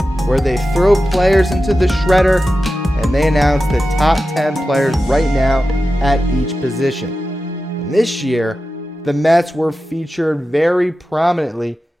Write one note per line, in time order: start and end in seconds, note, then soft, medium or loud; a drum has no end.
0.00 0.36 F1 loud
0.00 0.18 D#3 medium
0.00 0.38 F3 medium
0.00 1.87 F3 medium
0.00 0.95 C4 loud
0.00 4.90 D#4 medium
0.00 1.87 G#4 medium
0.00 0.15 A#5 medium
0.19 0.36 D#3 medium
0.19 0.34 G#5 medium
0.19 closed hi-hat medium
0.38 1.29 F1 loud
0.38 0.55 D#3 loud
0.38 1.10 F5 loud
0.38 0.53 F#5 loud
0.38 kick loud
0.38 closed hi-hat medium
0.57 0.75 D#3 medium
0.57 0.72 G#5 medium
0.57 closed hi-hat loud
0.76 1.13 D#3 medium
0.76 0.91 A#5 medium
0.76 closed hi-hat medium
0.95 1.90 F3 medium
0.95 1.10 G#5 medium
0.95 closed hi-hat medium
1.13 1.32 D#3 loud
1.13 1.28 F#5 medium
1.13 1.50 G#5 medium
1.13 snare loud
1.13 clap loud
1.13 closed hi-hat medium
1.33 1.51 C2 loud
1.33 1.70 D#3 medium
1.33 1.48 F5 medium
1.33 kick loud
1.33 closed hi-hat soft
1.39 closed hi-hat medium
1.46 closed hi-hat medium
1.52 1.70 F1 loud
1.52 1.90 C4 loud
1.52 1.88 F5 medium
1.52 kick loud
1.52 closed hi-hat medium
1.71 1.89 C2 loud
1.71 1.88 D#3 medium
1.71 kick medium
1.80 kick medium
1.90 2.17 F#1 loud
1.90 2.08 D#3 medium
1.90 4.91 F#3 medium
1.90 4.91 A#4 medium
1.90 2.62 A#5 loud
1.90 2.16 F6 loud
1.90 kick loud
1.90 closed hi-hat medium
2.09 2.27 D#3 medium
2.09 closed hi-hat loud
2.18 2.39 F#1 loud
2.18 2.45 D#6 medium
2.18 kick loud
2.28 2.65 D#3 medium
2.28 closed hi-hat soft
2.33 closed hi-hat medium
2.37 2.46 A#1 loud
2.37 closed hi-hat medium
2.42 closed hi-hat medium
2.47 2.65 F#1 loud
2.47 3.42 F#3 medium
2.47 2.62 C#6 medium
2.47 closed hi-hat medium
2.65 2.84 D#3 medium
2.65 3.01 G#5 medium
2.65 3.02 C#6 medium
2.65 snare loud
2.65 clap loud
2.65 closed hi-hat medium
2.85 3.03 F#1 loud
2.85 3.21 D#3 medium
2.85 kick loud
2.85 closed hi-hat medium
3.03 3.40 F#1 loud
3.03 3.99 C#4 medium
3.03 3.19 C6 medium
3.03 kick loud
3.03 closed hi-hat medium
3.22 3.40 D#3 medium
3.22 3.37 A#5 medium
3.22 closed hi-hat medium
3.42 3.69 F#1 loud
3.42 3.60 D#3 loud
3.42 4.52 F#5 loud
3.42 3.57 G#5 medium
3.42 kick loud
3.42 closed hi-hat medium
3.61 3.78 D#3 medium
3.61 3.76 A#5 medium
3.61 closed hi-hat loud
3.70 4.16 F#1 loud
3.70 kick loud
3.80 4.16 D#3 medium
3.80 3.95 C6 medium
3.80 closed hi-hat medium
3.98 4.94 F#3 medium
3.98 4.13 A#5 medium
3.98 closed hi-hat medium
4.17 4.35 D#3 medium
4.17 4.33 G#5 medium
4.17 snare loud
4.17 clap loud
4.17 closed hi-hat medium
4.36 4.73 D#3 medium
4.36 4.52 F#5 medium
4.36 closed hi-hat medium
4.56 4.94 C#4 medium
4.56 4.74 F5 medium
4.56 4.92 A#5 medium
4.56 closed hi-hat medium
4.75 4.86 D#3 medium
4.75 4.93 D#5 medium
4.75 open hi-hat medium
4.88 8.84 D#3 medium
4.88 8.88 F3 medium
4.94 6.41 F1 loud
4.94 8.73 F3 medium
4.94 8.92 G#3 medium
4.94 8.73 D#4 medium
4.94 8.73 G#4 medium
4.94 6.04 F5 loud
4.94 6.04 G#5 medium
4.94 kick loud
4.94 crash medium
5.00 8.96 C4 loud
5.70 cross-stick medium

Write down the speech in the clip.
where they throw players into the shredder and they announce the top 10 players right now at each position. And this year, the Mets were featured very prominently